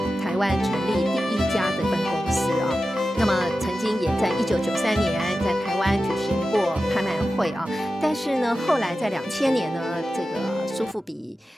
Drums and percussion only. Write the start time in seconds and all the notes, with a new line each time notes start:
0.05 bodhran
0.29 bodhran
0.50 bodhran
0.73 bodhran
0.94 bodhran
1.18 bodhran
1.39 bodhran
1.63 bodhran
1.83 bodhran
2.08 bodhran
2.28 bodhran
2.52 bodhran
2.73 bodhran
2.97 bodhran
3.17 bodhran
3.41 bodhran
3.51 bodhran
3.62 bodhran
3.86 bodhran
4.07 bodhran
4.31 bodhran
4.51 bodhran
4.75 bodhran
4.96 bodhran
5.20 bodhran
5.41 bodhran
5.65 bodhran
5.86 bodhran
6.10 bodhran
6.31 bodhran
6.55 bodhran
6.76 bodhran
7.00 bodhran
7.11 bodhran
7.21 bodhran
7.45 bodhran